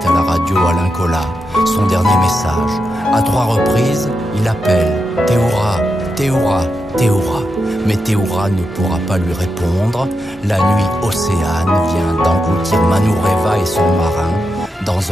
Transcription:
0.00 0.54 E2 medium
0.00 0.59 B2 soft
0.00 0.60 G#3 soft
0.00 0.60 B3 soft
0.00 0.59 C#5 medium
0.00 0.60 E5 medium
0.00 0.59 G#5 medium
0.00 0.56 B5 medium
0.07 0.57 C#4 soft
0.07 0.57 C#6 medium
0.55 3.54 E2 medium
0.55 1.52 A5 medium
0.55 1.52 B5 medium
0.55 1.56 D#6 medium
1.08 1.87 B3 soft
1.54 2.37 A3 soft
1.54 2.06 C#6 medium
2.05 2.87 B2 medium
2.05 3.03 F#5 medium
2.05 3.03 G#5 medium
2.05 3.06 B5 loud
2.57 3.38 A3 soft
3.05 3.58 C#4 soft
3.05 3.57 G#5 medium
3.56 6.91 A1 medium
3.56 4.60 F#4 medium
3.56 4.59 A4 medium
3.56 4.63 C#5 medium
4.09 4.96 B3 soft
4.63 5.53 F#3 soft
4.63 5.19 D#5 medium
5.17 6.11 E2 soft
5.17 5.72 B4 medium
5.17 5.71 C#5 medium
5.17 5.76 E5 medium
5.75 6.71 F#3 soft
5.75 6.34 D#5 medium
6.34 6.95 C#4 soft
6.34 6.95 C#5 medium
6.94 10.56 B1 soft
6.94 8.74 E4 soft
6.94 8.74 F#4 soft
6.94 8.78 B4 medium
7.56 8.55 A3 soft
8.15 9.14 F#3 soft
8.77 9.76 F#2 soft
9.40 10.38 F#3 soft
10.02 10.60 C#4 soft
10.59 12.16 E2 medium
10.59 11.64 C#5 medium
10.59 11.64 F#5 medium
10.59 11.64 A5 medium
10.59 11.67 C#6 medium
10.88 11.31 B2 soft
11.14 11.57 G#3 soft
11.39 11.83 B3 soft
11.67 12.10 E4 soft
11.67 12.17 D#5 medium
11.67 12.17 G#5 medium
11.67 12.17 B5 medium
11.67 12.20 D#6 medium
11.94 12.20 G#4 soft
12.18 13.73 E2 medium
12.18 12.69 C#5 medium
12.18 12.69 F#5 medium
12.18 12.68 A5 medium
12.18 12.71 C#6 medium
12.46 12.88 E3 soft
12.71 13.14 A3 soft
12.71 13.21 B4 medium
12.71 13.21 E5 medium
12.71 13.21 G#5 medium
12.71 13.24 B5 medium
12.98 13.41 B3 soft
13.23 13.67 F#4 soft
13.23 13.73 C#5 medium
13.23 13.73 F#5 medium
13.23 13.74 A5 medium
13.23 13.77 C#6 medium
13.50 13.76 G#4 soft
13.75 14.66 E2 soft
13.75 14.66 G#4 medium
13.75 14.66 C#5 medium
13.75 14.66 E5 medium
13.75 14.66 G#5 medium
14.05 14.47 B2 soft
14.31 14.66 G#3 soft
14.57 14.66 B3 soft

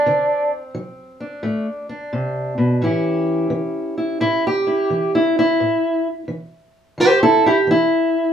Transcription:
0.00 0.50 D4 medium
0.06 0.70 D3 medium
0.06 1.42 C4 medium
0.75 1.39 F#3 medium
1.20 1.88 D4 soft
1.43 2.08 A2 medium
1.43 1.66 A3 soft
1.89 2.79 D4 soft
2.13 2.57 C3 medium
2.58 2.81 B2 medium
2.81 3.46 A2 medium
2.81 3.50 E3 soft
2.81 5.57 C#4 soft
2.81 3.97 E4 soft
2.81 4.45 G4 soft
3.50 4.15 E3 medium
3.98 4.20 E4 soft
4.20 4.85 A2 medium
4.20 4.44 E4 loud
4.47 5.15 G4 medium
4.67 5.15 E4 soft
4.90 5.55 E3 medium
5.15 5.37 E4 medium
5.39 6.07 E4 medium
5.60 6.24 A2 medium
6.28 6.93 E3 medium
6.98 7.63 E3 medium
6.98 7.22 G4 medium
6.98 7.22 C5 loud
7.23 7.45 E4 medium
7.23 7.45 A4 loud
7.46 7.57 E4 medium
7.46 7.69 G4 medium
7.67 8.32 E3 medium
7.67 8.33 E4 loud

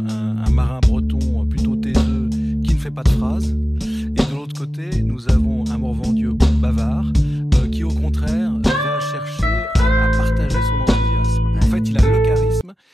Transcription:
0.00 0.42 A2 medium
0.09 closed hi-hat medium
0.46 0.63 C#2 medium
0.46 closed hi-hat soft
0.83 1.53 D2 medium
0.83 kick medium
0.83 closed hi-hat medium
1.21 closed hi-hat medium
1.57 1.91 D2 medium
1.57 closed hi-hat medium
1.94 2.65 D2 medium
1.94 snare medium
1.94 closed hi-hat medium
2.31 closed hi-hat medium
2.68 3.07 D3 medium
2.68 kick medium
2.68 closed hi-hat soft
3.05 3.76 D2 medium
3.05 kick medium
3.05 snare soft
3.05 closed hi-hat medium
3.43 closed hi-hat soft
3.80 4.15 D2 medium
3.80 closed hi-hat soft
4.17 4.88 D3 medium
4.17 snare medium
4.17 closed hi-hat medium
4.55 closed hi-hat medium
4.92 5.09 A1 medium
4.92 closed hi-hat soft
5.29 5.99 D2 medium
5.29 kick medium
5.29 closed hi-hat medium
5.66 closed hi-hat medium
6.03 6.37 D2 medium
6.03 closed hi-hat soft
6.40 7.11 D2 medium
6.40 snare medium
6.40 closed hi-hat medium
6.77 closed hi-hat medium
7.15 7.54 D3 medium
7.15 kick medium
7.15 closed hi-hat soft
7.52 8.23 D2 medium
7.52 kick loud
7.52 snare soft
7.52 closed hi-hat medium
7.90 closed hi-hat medium
8.26 8.61 D2 medium
8.26 closed hi-hat medium
8.64 9.34 D3 medium
8.64 snare medium
8.64 closed hi-hat medium
8.69 9.42 D5 medium
9.01 closed hi-hat medium
9.38 9.56 A1 medium
9.38 closed hi-hat soft
9.43 9.79 E5 medium
9.75 10.46 A1 medium
9.75 kick medium
9.75 closed hi-hat medium
9.80 10.32 C5 medium
10.13 closed hi-hat medium
10.32 10.54 B4 medium
10.50 10.84 A1 medium
10.50 closed hi-hat medium
10.54 10.90 B4 medium
10.87 11.58 A1 medium
10.87 snare medium
10.87 closed hi-hat medium
10.91 12.04 B4 medium
11.24 closed hi-hat soft
11.61 12.00 A2 medium
11.61 kick medium
11.61 closed hi-hat soft
11.98 12.61 A1 medium
11.98 kick loud
11.98 closed hi-hat medium
12.03 12.61 A4 medium
12.36 closed hi-hat soft

